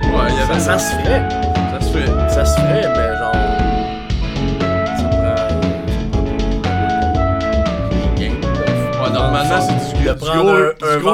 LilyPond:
<<
  \new Staff \with { instrumentName = "Analog synth lead" } { \time 4/4 \key fis \minor \tempo 4 = 118 a''4 e''8 gis''8 fis''4. r8 | e''4. e''8 fis''4. r8 | r4 e''8 fis''16 e''4. r8. | r4 fis''4 e''8 e''8 d''8. r16 |
r8 cis''16 d''4 e''16 fis''4. r8 | }
  \new Staff \with { instrumentName = "Clean electric guitar" } { \time 4/4 \key fis \minor <e a cis' gis'>16 r16 <e a cis' gis'>16 <e a cis' gis'>16 r16 <e a cis' gis'>16 <e a cis' gis'>16 r8 <e a cis' gis'>16 <e a cis' gis'>16 r16 <e a cis' gis'>16 r8 <e a cis' a'>16 | r16 <fis cis' e' a'>16 <fis cis' e' a'>16 r8 <fis cis' e' a'>16 r4 <a e' gis' b'>8 <a e' gis' cis''>8 r8 | r16 <a cis' e' b'>16 <a cis' e' a'>16 r8 <a cis' e' a'>16 <a cis' e' a'>16 r8. <a cis' e' a'>16 r8. <a cis' e' a'>16 r16 | r16 <a cis' e' a'>16 <a cis' e' a'>16 r8 <a cis' e' a'>16 <a cis' e' a'>16 r8 <a cis' e' a'>16 <a cis' e' a'>16 r8. <fis b d' a'>16 <fis b d' a'>16 |
r16 <fis b d' b'>16 <fis b d' a'>16 r8 <fis b d' a'>16 <fis b d' a'>16 r8. <fis b d' a'>16 r8. <fis b d' a'>16 r16 | }
  \new Staff \with { instrumentName = "Grand piano" } { \time 4/4 \key fis \minor <gis a cis' e'>8 r8 <a cis' e' a'>8 r8 <a cis' e' fis'>4 r8 <a cis' e' gis'>16 r16 | <a cis' e' fis'>8 r8 <a cis' e' a'>8 r4 <a b e' gis'>8 <a b e' fis'>8 r8 | r8 <a cis' e' gis'>8. r8 <a cis' e' fis'>8 r8 <a cis' e' gis'>8. r8 | <a cis' e' gis'>8. r8 <a cis' e' gis'>8 r8 <a cis' e' a'>8. r8 <a cis' d' fis'>8~ |
<a cis' d' fis'>16 r16 <a cis' d' fis'>8. r8 <a cis' d' fis'>8 r8 <a cis' d' gis'>8. r8 | }
  \new Staff \with { instrumentName = "Analog synth pad" } { \time 4/4 \key fis \minor << { fis'1 | e'2 gis'2 | fis'1 | e'2.~ e'8 fis'8~ |
fis'1 | } \\ { <e fis cis'>1 | <d fis cis'>2 <e a b>2 | <e a cis'>1~ | <e a cis'>2.~ <e a cis'>8 <d a b>8~ |
<d a b>1 | } >> }
  \new Staff \with { instrumentName = "Analog synth bass" } { \clef bass \time 4/4 \key fis \minor fis,,8 fis,,8 fis,8 r16 e,16 fis,8 r16 e,16 fis,16 r16 fis,,16 cis,16 | d,8 d,8 d8 r16 d,16 r8 fis,,8 fis,,8 r8 | fis,,8 fis,,8 fis,8 r16 e,16 fis,8 r16 e,16 fis,16 r16 fis,,16 eis,,16 | fis,,8 fis,,8 fis,8 r16 e,16 fis,8 r16 cis,16 r16 a,,16 b,,16 ais,,16 |
b,,8 b,,8 b,8 r16 a,16 b,8 r16 a,16 b,16 r16 cis,16 ais,,16 | }
  \new DrumStaff \with { instrumentName = "Drums" } \drummode { \time 4/4 <hh bd>16 hh16 hh16 hh16 <hc hh sn>8 hh16 hh16 <hh bd>8 hh16 hh16 <hc hh sn>8 <hho bd>16 hh16 | <hh bd>16 hh16 <hh bd>16 hh16 <hc hh sn>16 hh16 hh16 hh16 r8 <cymc bd sn>8 <cymc bd sn>4 | <cymc hh bd>16 hh16 hh16 hh16 <hc hh sn>8 hh16 hh16 <hh bd>8 hh16 hh16 <hc hh sn>8 <hho bd>16 hh16 | <hh bd>16 hh16 hh16 hh16 <hc hh sn>8 hh16 hh16 <hh bd>8 hh16 hh16 <hc hh sn>8 <hho bd>16 <hh bd>16 |
<hh bd>16 hh16 hh16 hh16 <hc hh sn>8 hh16 hh16 <hh bd>8 hh16 hh16 <hc hh sn>8 <hho bd>16 hh16 | }
>>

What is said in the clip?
là. Ouais, il y ça, avait ça le- se ferait. Ça se fait. Ça se ferait, mais genre. Ça te prend un, ça te prend le proprio là-bas qui est, qui est game de le Ouais, normalement, c'est du, du gros, un, du un gros